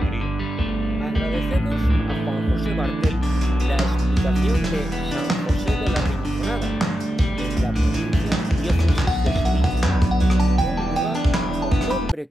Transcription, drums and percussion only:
3.04 kick, closed hi-hat
3.23 open hi-hat
3.41 closed hi-hat
3.60 closed hi-hat
3.79 snare, clap
3.98 closed hi-hat
4.16 kick, closed hi-hat
4.36 closed hi-hat
4.42 closed hi-hat
4.48 closed hi-hat
4.55 closed hi-hat
4.64 snare
4.74 open hi-hat
4.92 closed hi-hat
5.11 closed hi-hat
5.17 closed hi-hat
5.24 closed hi-hat
5.30 snare, clap
5.49 kick, closed hi-hat
5.58 closed hi-hat
5.67 kick, closed hi-hat
5.87 kick, closed hi-hat
5.96 kick, snare, clap
6.06 kick, closed hi-hat
6.25 open hi-hat
6.43 closed hi-hat
6.62 closed hi-hat
6.81 snare, clap
7.00 closed hi-hat
7.18 kick, closed hi-hat
7.38 closed hi-hat
7.44 closed hi-hat
7.50 closed hi-hat
7.57 closed hi-hat
7.76 open hi-hat
7.94 closed hi-hat
8.13 kick, closed hi-hat
8.19 closed hi-hat
8.26 closed hi-hat
8.32 snare, clap
8.38 closed hi-hat
8.45 closed hi-hat
8.51 kick, closed hi-hat
8.57 closed hi-hat
8.63 closed hi-hat
8.69 kick, closed hi-hat
8.79 cross-stick
8.88 kick, closed hi-hat
8.95 kick, snare, clap, closed hi-hat
9.07 kick, crash
9.26 kick
9.36 kick
9.45 closed hi-hat
9.64 kick, closed hi-hat
9.70 closed hi-hat
9.77 closed hi-hat
9.83 snare, clap
10.02 kick, closed hi-hat
10.20 closed hi-hat
10.30 cross-stick
10.40 closed hi-hat
10.58 closed hi-hat
10.96 closed hi-hat
11.14 closed hi-hat
11.24 kick
11.34 snare, clap
11.53 closed hi-hat
11.72 kick, closed hi-hat
11.81 cross-stick, closed hi-hat
11.90 closed hi-hat

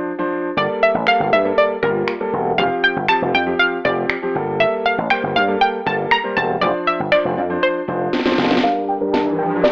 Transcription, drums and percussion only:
1.07 finger snap
2.08 finger snap
3.09 finger snap
4.10 finger snap
5.10 finger snap
6.11 finger snap
7.12 finger snap
8.13 snare
8.19 snare
8.26 snare
8.32 snare
8.38 snare
8.45 snare
8.51 snare
8.57 snare
8.63 snare
9.14 snare
9.64 snare

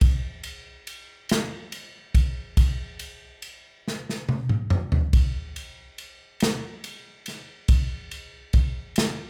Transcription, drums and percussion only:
0.01 kick, ride
0.43 ride
0.87 ride
1.29 snare, ride
1.72 ride
2.15 kick, ride
2.57 kick, ride
2.99 ride
3.42 ride
3.88 snare
4.09 snare
4.29 high tom
4.49 mid tom
4.70 mid tom
4.92 floor tom
5.13 kick, ride
5.56 ride
5.98 ride
6.40 snare, ride
6.84 ride
7.26 snare, ride
7.68 kick, ride
8.11 ride
8.53 kick, ride
8.96 snare, ride

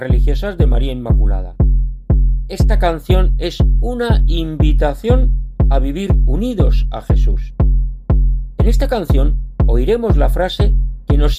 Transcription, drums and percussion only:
0.10 kick
0.60 kick
1.10 kick
1.60 kick
2.10 kick
2.60 kick
3.10 kick
3.60 kick
4.10 kick
4.60 kick
5.10 kick
5.60 kick
6.10 kick
6.60 kick
7.10 kick
7.60 kick
8.10 kick
8.60 kick
9.10 kick
9.60 kick
10.10 kick
10.60 kick
11.10 kick

